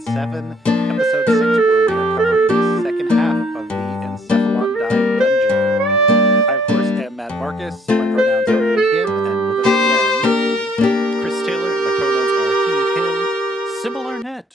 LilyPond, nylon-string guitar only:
\new Staff \with { instrumentName = "Nylon-string guitar" } { \time 3/4 \key g \minor \tempo 4 = 101 bes,4 <f bes d'>8 r8 <f bes d'>8 r8 | f,4 <f bes d'>8 r8 <f bes d''>8 r8 | g,4 <g bes d'>8 r8 <g bes c'>8 r8 | g,4 <g bes d'>8 r8 <g bes d'>8 r8 |
f,4 <a c' f'>8 r8 <a c' f'>8 r8 | g,4 <bes d' g'>8 r8 <bes d' g'>8 r8 | <bes d' g'>2.~ | <bes d' g'>2. | }